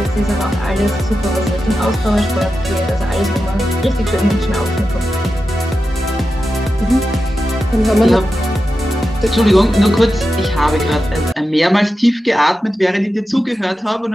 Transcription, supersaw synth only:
X:1
M:4/4
L:1/16
Q:1/4=127
K:Em
V:1 name="Supersaw synth"
[CFAdf]3 [CFAdf] [FAda]2 [CFAdf]2 [CFAdf] [CFAdf] [CFAdf]2 [CFAda] [CFAdf] [CFAdf] [CFAda] | [B,EFf]3 [B,EFef] [B,EFea]2 [B,EFef]2 [B,EFef] [B,EFef]2 [B,EFef] [B,EFef] z [B,EFef]2 | [B,EFef]3 [B,EFef] [B,EFea]2 [B,EFef]2 [B,EFef] [B,EFef]2 [B,EFef] [B,Ee] z [B,EFef]2 | [CEGeg]3 [CEGeg] [CEGea]2 [CEGeg]2 [CEGeg] [CEGeg]2 [CEGeg] [CEGeg] z [CEGeg]2 |
[CFAf]3 [CFAdf] [CFAa]2 [CFAdf]2 [CFAdf] [CFAdf] [CFAdf]2 [CFAda] [CFAdf] [CFAdf] [CFAda] | [B,EFef]3 [B,EFef] [B,EFa]2 [B,EFef]2 [B,EFef] [B,EFef]2 [B,EFef] [B,EFef] z [B,EFef]2 |]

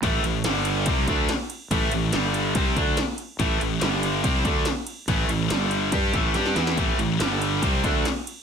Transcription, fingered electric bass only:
X:1
M:4/4
L:1/8
Q:1/4=142
K:Am
V:1 name="Fingered electric bass" clef=bass
A,,, A,,, G,,,2 C,, D,, z2 | A,,, A,,, G,,,2 C,, D,, z2 | A,,, A,,, G,,,2 C,, D,, z2 | A,,, A,,, G,,,2 G,, A,,, G,, E,, |
A,,, A,,, G,,,2 C,, D,, z2 |]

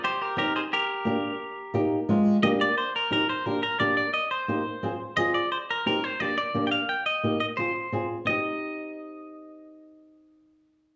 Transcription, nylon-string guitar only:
X:1
M:4/4
L:1/8
Q:1/4=175
K:Cm
V:1 name="Nylon-string guitar"
z2 [CEG] z3 [B,DG] z | z2 [B,EG] z [A,CF]2 [B,DG] z | z2 [CEG] z [B,DG] z [B,DG] z | z2 [B,EG] z [CFA] z [CFA] z |
z2 [CEG] z [B,DG] z [B,DG] z | z2 [B,EG] z [CFA] z [CFA] z | [CEG]8- | [CEG]8 |]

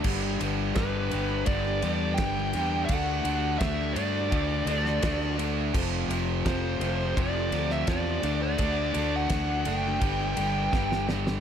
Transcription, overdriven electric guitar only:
X:1
M:4/4
L:1/8
Q:1/4=84
K:G
V:1 name="Overdriven electric guitar" clef=bass
[G,,D,G,] [G,,D,G,] [G,,D,G,] [G,,D,G,] [G,,D,G,] [G,,D,G,] [G,,D,G,] [G,,D,G,] | [D,A,D] [D,A,D] [D,A,D] [D,A,D] [D,A,D] [D,A,D] [D,A,D] [D,A,D] | [=F,,C,=F,] [F,,C,F,] [F,,C,F,] [F,,C,F,] [F,,C,F,] [F,,C,F,] [F,,C,F,] [D,A,D] | [D,A,D] [D,A,D] [D,A,D] [D,A,D] [G,,D,G,] [G,,D,G,] [G,,D,G,] [G,,D,G,] |]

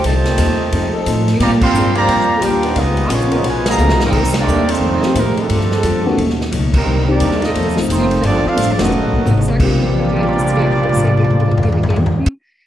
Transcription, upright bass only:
X:1
M:4/4
L:1/8
Q:"Swing" 1/4=176
K:Bb
V:1 name="Upright bass" clef=bass
C,,2 E,, z F,, z A,,2 | B,,2 G,,2 F,,2 E,,2 | _D,,2 B,,,2 _C,,2 (3D,, C,, _A,,, | C,,2 E,,2 F,, z A,, z |
G,,2 F,,2 ^D,,2 _D,,2 | C,,2 E,,2 (3F,, E,, C,, F,,,2 | G,,, z (3A,,, G,,, F,,, (3=B,,, A,,, ^F,,, _A,,,2 | B,,,8- |
B,,,8 |]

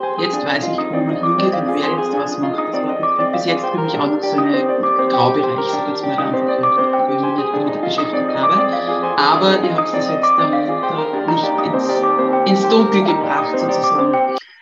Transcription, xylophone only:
X:1
M:3/4
L:1/16
Q:1/4=100
K:Fdor
V:1 name="Xylophone"
z4 z e' z2 d' z f z | z4 z e' z2 d' z f z | z4 z e' z2 d' z g z | z4 z e' z2 d' z g z |
z4 z e' z2 d' z f z | z4 z e' z2 d' z f z | z3 b z e' z2 d' z g z | z3 b z e' z2 d' z g z |]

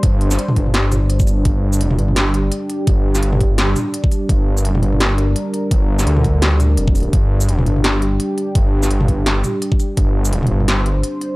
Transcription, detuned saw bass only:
X:1
M:4/4
L:1/8
Q:"Swing 16ths" 1/4=169
K:Gm
V:1 name="Detuned saw bass" clef=bass
G,,,2 z G,,,4- G,,, | G,,,3 G,,,3 z2 | G,,,2 G,,,3 z3 | G,,,3 G,,,3 z2 |
G,,,2 D,,4 F,,,2 | G,,,3 G,,,3 z2 | G,,,2 G,,,3 z3 | G,,,3 G,,,3 z2 |]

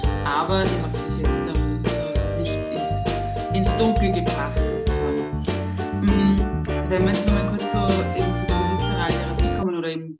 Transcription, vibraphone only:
X:1
M:4/4
L:1/8
Q:1/4=99
K:Bb
V:1 name="Vibraphone"
g3 z3 d2 | e f3 f2 e A- | A z6 d | e f2 g a g2 f |]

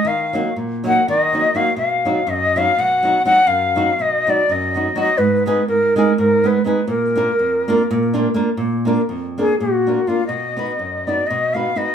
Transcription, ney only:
X:1
M:7/8
L:1/8
Q:1/4=123
K:none
V:1 name="Ney"
f2 z _g _e2 f | f2 ^d f ^f2 f | f2 ^d =d ^d2 d | _c c _B B B c c |
_B6 z | z3 _A _G2 F | ^d3 =d ^d f d |]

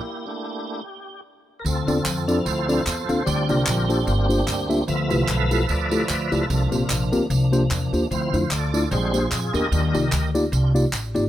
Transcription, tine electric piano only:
X:1
M:4/4
L:1/16
Q:"Swing" 1/4=149
K:Dm
V:1 name="Tine electric piano"
z16 | z2 [CDFAd] z3 [CDFAd] z3 [CDFAd] z3 [CDFAf] z | z2 [B,DFGd] z3 [B,DFGc] z3 [B,DFGc] z3 [B,DFGe] z | z2 [A,EFG=B] z3 [A,EFGA] z3 [A,EFGA] z3 [A,EFGd] z |
z2 [B,CFGc] z3 [B,CFGB] z3 [B,DFGc] z3 [B,DFGc] z | z2 [A,DEFc] z3 [A,DEFd] z3 [B,DG_Ac] z3 [B,DGAB] z | z2 [B,_EFGd] z3 [B,EFGd] z3 [B,EFGd] z3 [B,EFGd] z |]
V:2 name="Tine electric piano" clef=bass
z16 | D,6 z8 z2 | D,6 z8 z2 | D,6 z8 z2 |
C,6 z2 C,6 z2 | D,6 z2 B,,6 z2 | _E,6 z8 z2 |]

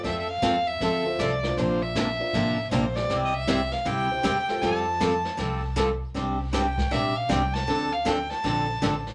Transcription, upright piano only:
X:1
M:4/4
L:1/8
Q:"Swing" 1/4=157
K:F
V:1 name="Upright piano"
z4 z [CFAc] z [DFBc]- | [DFBc]2 z [DFBc] z3 [CEGc] | z4 z [CEGc] z [CFGA]- | [CFGA]2 z6 |
z8 | z8 |]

